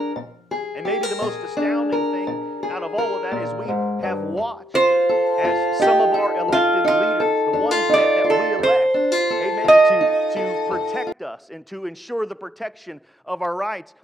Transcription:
0.00 4.37 F3 medium
0.00 0.11 D4 medium
0.00 0.11 G#4 medium
0.00 0.11 A#4 medium
0.16 0.79 A#2 medium
0.51 1.21 G#4 medium
0.85 1.03 G4 medium
1.03 1.91 A#4 medium
1.21 1.84 A#2 medium
1.21 2.62 G#4 medium
1.57 4.34 D4 medium
1.92 2.97 A#4 medium
2.27 2.90 A#2 medium
2.63 4.34 G#4 medium
2.98 4.34 A#4 medium
3.32 3.67 A#2 medium
3.68 4.02 G#2 medium
4.03 4.37 G2 medium
4.37 5.01 F2 medium
4.74 5.44 F4 medium
4.74 5.76 C5 medium
5.09 6.14 A4 medium
5.44 6.07 F2 medium
5.44 7.53 F4 medium
5.79 6.83 D#4 medium
5.79 6.14 G4 medium
6.14 7.19 A4 medium
6.48 7.12 F2 medium
6.52 6.85 F4 medium
6.84 7.88 D#4 medium
6.84 7.20 F4 medium
7.20 8.56 A4 medium
7.53 8.17 F2 medium
7.53 7.71 D4 medium
7.71 8.23 F4 medium
7.89 8.56 D#4 medium
7.94 8.26 D5 medium
8.24 8.56 F4 medium
8.30 8.62 A4 medium
8.59 9.23 F2 medium
8.63 9.64 C5 medium
8.94 9.12 D4 medium
9.12 9.63 F4 soft
9.30 10.35 A4 medium
9.64 10.28 F2 medium
9.64 11.06 F4 medium
9.68 11.04 D#5 medium
10.01 11.12 D#4 medium
10.36 11.12 A4 medium
10.71 11.12 F2 medium
11.07 11.12 F4 medium

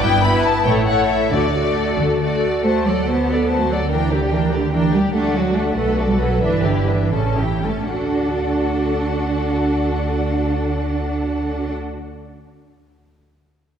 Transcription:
0.01 0.54 G1 medium
0.01 0.55 G2 medium
0.01 0.22 B3 soft
0.01 0.22 E4 medium
0.01 0.22 B4 medium
0.01 0.22 G5 medium
0.22 0.65 B3 medium
0.22 0.65 E4 medium
0.22 0.65 E4 soft
0.22 0.65 B4 medium
0.22 0.43 B5 medium
0.44 0.65 A5 medium
0.64 1.20 A1 medium
0.64 1.21 A2 medium
0.64 0.87 A3 medium
0.64 0.87 E4 soft
0.64 0.86 A4 soft
0.64 0.86 C#5 soft
0.64 0.72 G5 medium
0.86 1.31 A3 soft
0.86 1.31 E4 soft
0.86 1.31 A4 soft
0.86 1.30 C#5 soft
0.86 1.08 F#5 medium
1.07 1.30 E5 medium
1.31 1.87 D2 medium
1.31 1.87 D3 medium
1.31 1.54 A3 soft
1.31 1.54 F#4 soft
1.31 1.53 A4 soft
1.31 1.97 D5 medium
1.31 1.53 D5 soft
1.54 2.19 A3 soft
1.54 2.19 F#4 soft
1.54 2.19 A4 soft
1.54 2.19 D5 soft
1.97 2.53 D2 medium
1.97 2.54 D3 medium
2.21 2.64 A3 soft
2.21 2.64 F#4 soft
2.21 2.64 A4 soft
2.21 2.64 D5 soft
2.64 5.10 D2 soft
2.64 2.84 A3 medium
2.64 2.84 F#4 soft
2.64 2.85 C5 soft
2.64 2.84 A5 soft
2.85 3.07 F#3 medium
2.85 3.07 A4 soft
2.85 3.07 D5 soft
2.85 3.07 F#5 soft
3.07 3.58 B3 medium
3.07 3.29 F#4 soft
3.07 3.29 C5 soft
3.07 3.28 A5 soft
3.26 3.48 F#5 soft
3.31 3.50 A4 soft
3.31 3.50 D5 soft
3.47 3.69 C5 soft
3.47 3.67 A5 soft
3.51 3.69 F#4 soft
3.59 3.69 A3 soft
3.68 3.78 F#3 medium
3.68 3.91 D5 soft
3.68 3.89 F#5 soft
3.72 3.91 A4 soft
3.90 4.11 E3 medium
3.90 4.10 D4 soft
3.90 4.10 A#4 soft
3.90 4.10 G5 soft
4.10 4.32 D3 medium
4.10 4.32 G4 soft
4.10 4.33 G4 soft
4.10 4.31 D5 soft
4.31 4.52 E3 medium
4.31 4.53 D4 soft
4.31 4.53 A#4 soft
4.31 4.52 G5 soft
4.52 4.72 D3 medium
4.52 4.73 G4 soft
4.52 4.73 D5 soft
4.73 4.81 E3 medium
4.73 4.93 D4 soft
4.73 4.92 A#4 soft
4.73 4.92 G5 soft
4.94 5.02 G3 medium
4.94 5.14 G4 soft
4.94 5.15 G4 soft
4.94 5.14 D5 soft
5.14 5.74 D2 soft
5.14 5.34 A3 medium
5.14 5.33 D4 soft
5.14 5.33 A4 soft
5.14 5.33 F#5 soft
5.34 5.55 F#3 medium
5.34 5.55 F#4 soft
5.34 5.55 D5 soft
5.55 6.08 A3 medium
5.55 5.76 D4 soft
5.55 5.77 A4 soft
5.55 5.74 F#5 soft
5.75 6.40 B1 soft
5.75 5.96 A4 soft
5.75 5.97 B4 soft
5.75 5.95 F#5 soft
5.97 6.19 F#4 soft
5.97 6.20 A4 soft
5.97 6.20 D5 soft
6.08 6.12 G3 medium
6.19 6.41 F#3 medium
6.19 6.42 A4 soft
6.19 6.40 B4 soft
6.19 6.42 F#5 soft
6.41 7.12 G1 soft
6.41 6.64 E3 medium
6.41 6.63 D4 soft
6.41 6.63 B4 soft
6.41 6.63 E5 soft
6.64 6.88 D3 medium
6.64 6.89 E4 soft
6.64 6.88 G4 soft
6.64 6.88 D5 soft
6.87 7.12 E3 medium
6.87 7.13 D4 soft
6.87 7.12 B4 soft
6.87 7.12 E5 soft
7.11 7.65 A1 soft
7.11 7.38 C#3 medium
7.11 7.36 C#4 soft
7.11 7.36 A4 soft
7.11 7.36 A5 soft
7.37 7.65 E3 soft
7.37 7.65 E4 soft
7.37 7.64 G4 soft
7.37 7.65 G5 soft
7.63 7.91 A3 soft
7.63 7.91 C#4 soft
7.63 7.90 A4 soft
7.63 7.91 A5 soft
7.91 11.74 D2 soft
7.91 11.74 D4 soft
7.91 11.74 F#4 soft
7.91 11.74 A4 soft
7.91 11.74 F#5 soft

